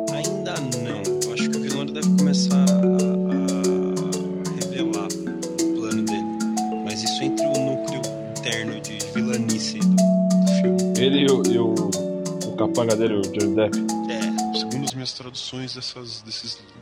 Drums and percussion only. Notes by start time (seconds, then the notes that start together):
0.08 maracas
0.24 maracas
0.56 maracas
0.72 maracas
1.05 maracas
1.22 maracas
1.53 maracas
1.70 maracas
2.02 maracas
2.18 maracas
2.50 maracas
2.67 maracas
2.99 maracas
3.48 maracas
3.64 maracas
3.97 maracas
4.13 maracas
4.45 maracas
4.61 maracas
4.93 maracas
5.10 maracas
5.43 maracas
5.59 maracas
5.91 maracas
6.07 maracas
6.40 maracas
6.57 maracas
6.90 maracas
7.06 maracas
7.38 maracas
7.54 maracas
7.88 maracas
8.04 maracas
8.36 maracas
8.52 maracas
8.84 maracas
9.00 maracas
9.33 maracas
9.49 maracas
9.82 maracas
9.98 maracas
10.31 maracas
10.47 maracas
10.79 maracas
10.95 maracas
11.28 maracas
11.44 maracas
11.77 maracas
11.93 maracas
12.26 maracas
12.41 maracas
12.75 maracas
12.90 maracas
13.23 maracas
13.40 maracas
13.73 maracas
13.89 maracas
14.22 maracas
14.38 maracas
14.71 maracas